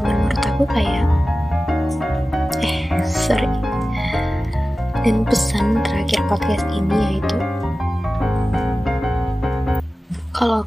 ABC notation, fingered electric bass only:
X:1
M:4/4
L:1/8
Q:"Swing" 1/4=147
K:Bbm
V:1 name="Fingered electric bass" clef=bass
B,,,2 C,, D,, B,,, C,, =D,, _F,, | E,,2 C,, D,, E,,2 F,, =A,,, | A,,,2 B,,,2 F,,, =A,,, D,, _C,, | B,,,2 C,, D,, E,,2 F,, _F,, |
E,,2 D,, F,, =G,, E,, F,, =A,,, | A,,,2 B,,, C,, B,,, A,,, C,,2 |]